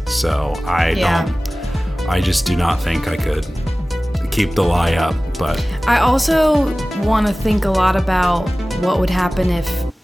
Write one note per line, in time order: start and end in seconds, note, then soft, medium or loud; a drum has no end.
0.00 4.17 D4 medium
0.00 4.34 G4 medium
0.00 0.89 A4 medium
0.00 3.19 C5 medium
0.00 0.89 D5 medium
0.00 0.82 G5 medium
0.07 0.36 B1 medium
0.07 0.16 B4 loud
0.07 tambourine medium
0.07 shaker medium
0.12 3.19 F5 medium
0.19 shaker soft
0.31 0.40 D5 loud
0.31 kick loud
0.31 tambourine medium
0.31 shaker soft
0.43 0.72 E1 medium
0.55 0.60 A4 medium
0.55 tambourine medium
0.55 shaker medium
0.67 closed hi-hat soft
0.67 shaker soft
0.79 0.87 E1 medium
0.79 0.88 C4 loud
0.79 kick loud
0.79 snare loud
0.79 tambourine medium
0.79 shaker soft
0.91 1.00 A3 loud
0.91 snare soft
1.02 1.11 E1 loud
1.02 1.14 B4 loud
1.02 tambourine medium
1.02 shaker medium
1.15 1.26 E4 loud
1.15 shaker soft
1.27 1.56 E1 loud
1.27 1.36 D4 medium
1.27 kick loud
1.27 tambourine medium
1.27 shaker soft
1.51 tambourine medium
1.51 shaker medium
1.63 1.92 E1 medium
1.63 snare medium
1.63 shaker soft
1.74 1.84 A4 medium
1.74 kick loud
1.74 snare loud
1.74 tambourine medium
1.74 shaker soft
1.87 mid tom medium
1.99 2.28 B1 medium
1.99 2.08 B4 loud
1.99 tambourine medium
1.99 shaker medium
2.11 shaker soft
2.23 2.32 D5 loud
2.23 kick loud
2.23 tambourine medium
2.23 shaker soft
2.35 2.64 E1 medium
2.47 2.56 F4 loud
2.47 mid tom medium
2.47 tambourine medium
2.47 shaker medium
2.59 shaker soft
2.70 2.79 E1 medium
2.70 2.76 D4 medium
2.70 kick loud
2.70 snare loud
2.70 open hi-hat medium
2.70 shaker soft
2.83 2.92 B4 medium
2.95 3.03 E1 loud
2.95 3.00 D4 loud
2.95 mid tom medium
2.95 tambourine medium
2.95 shaker medium
3.07 3.16 D4 medium
3.07 snare medium
3.07 shaker soft
3.19 3.48 E1 medium
3.19 6.99 E3 medium
3.19 6.99 B3 medium
3.19 7.03 E4 medium
3.19 3.28 E4 loud
3.19 6.99 G4 medium
3.19 kick loud
3.19 tambourine medium
3.19 shaker soft
3.32 snare soft
3.43 8.07 A4 medium
3.43 closed hi-hat loud
3.43 tambourine medium
3.43 shaker medium
3.55 3.84 E1 medium
3.55 snare soft
3.55 shaker soft
3.66 3.76 B4 medium
3.66 kick loud
3.66 snare loud
3.66 tambourine medium
3.66 shaker soft
3.79 mid tom medium
3.90 4.20 B1 medium
3.90 4.00 B4 loud
3.90 closed hi-hat medium
3.90 tambourine medium
3.90 shaker medium
4.03 7.93 D5 medium
4.03 shaker soft
4.13 4.24 E5 loud
4.13 7.86 G5 medium
4.13 kick loud
4.13 tambourine medium
4.13 shaker soft
4.27 4.56 E1 medium
4.39 4.44 B4 medium
4.39 closed hi-hat loud
4.39 tambourine medium
4.39 shaker medium
4.51 closed hi-hat soft
4.51 shaker soft
4.63 4.71 E1 medium
4.63 4.72 D4 loud
4.63 kick loud
4.63 snare loud
4.63 tambourine medium
4.63 shaker soft
4.75 4.84 B3 loud
4.75 snare soft
4.87 4.95 E1 loud
4.87 4.99 B4 loud
4.87 closed hi-hat medium
4.87 tambourine medium
4.87 shaker medium
4.99 5.10 E4 loud
4.99 shaker soft
5.11 5.40 E1 loud
5.11 5.20 E4 loud
5.11 kick loud
5.11 tambourine medium
5.11 shaker soft
5.35 closed hi-hat loud
5.35 tambourine medium
5.35 shaker medium
5.47 5.76 E1 medium
5.47 snare medium
5.47 shaker soft
5.58 5.68 B4 medium
5.58 kick loud
5.58 snare loud
5.58 tambourine medium
5.58 shaker soft
5.71 mid tom medium
5.82 6.12 B1 medium
5.82 5.92 B4 loud
5.82 closed hi-hat medium
5.82 tambourine medium
5.82 shaker medium
5.95 shaker soft
6.07 6.16 E5 loud
6.07 kick loud
6.07 tambourine medium
6.07 shaker soft
6.19 6.48 E1 medium
6.30 6.36 B4 medium
6.30 closed hi-hat loud
6.30 mid tom medium
6.30 tambourine medium
6.30 shaker medium
6.43 shaker soft
6.54 6.63 E1 medium
6.54 6.64 D4 loud
6.54 kick loud
6.54 snare loud
6.54 open hi-hat medium
6.54 shaker soft
6.67 6.76 B3 loud
6.78 6.87 E1 loud
6.78 6.90 B4 loud
6.78 closed hi-hat medium
6.78 mid tom medium
6.78 tambourine medium
6.78 shaker medium
6.91 7.02 E4 loud
6.91 snare medium
6.91 shaker soft
7.03 7.32 E1 loud
7.03 9.91 D3 medium
7.03 9.91 F3 medium
7.03 9.91 D4 medium
7.03 7.12 D4 loud
7.03 9.91 E4 medium
7.03 kick loud
7.03 tambourine medium
7.03 shaker soft
7.14 snare soft
7.27 9.91 C5 medium
7.27 closed hi-hat loud
7.27 tambourine medium
7.27 shaker medium
7.39 7.68 E1 medium
7.39 9.91 G4 medium
7.39 snare medium
7.39 shaker soft
7.50 7.60 A4 medium
7.50 kick loud
7.50 snare loud
7.50 tambourine medium
7.50 shaker soft
7.63 mid tom medium
7.75 8.04 B1 medium
7.75 7.84 B4 loud
7.75 closed hi-hat medium
7.75 tambourine medium
7.75 shaker medium
7.87 shaker soft
7.98 8.08 D5 loud
7.98 kick loud
7.98 tambourine medium
7.98 shaker soft
8.11 8.40 E1 medium
8.22 8.28 A4 medium
8.22 snare loud
8.22 closed hi-hat loud
8.22 tambourine medium
8.22 shaker medium
8.35 closed hi-hat soft
8.35 shaker soft
8.47 8.55 E1 medium
8.47 8.56 C4 loud
8.47 kick loud
8.47 snare loud
8.47 tambourine medium
8.47 shaker soft
8.59 8.68 A3 loud
8.59 snare soft
8.71 8.79 E1 loud
8.71 8.82 B4 loud
8.71 snare loud
8.71 closed hi-hat medium
8.71 tambourine medium
8.71 shaker medium
8.83 8.94 E4 loud
8.83 snare soft
8.83 shaker soft
8.95 9.24 E1 loud
8.95 9.04 D4 loud
8.95 kick loud
8.95 tambourine medium
8.95 shaker soft
9.07 snare loud
9.07 tambourine medium
9.19 snare soft
9.19 closed hi-hat loud
9.19 shaker medium
9.31 9.60 E1 medium
9.31 tambourine medium
9.31 shaker soft
9.42 9.52 A4 medium
9.42 kick loud
9.42 snare loud
9.42 tambourine medium
9.42 shaker soft
9.55 snare soft
9.55 mid tom medium
9.67 9.91 B1 medium
9.67 9.76 B4 loud
9.67 closed hi-hat medium
9.67 tambourine medium
9.67 shaker medium
9.79 shaker soft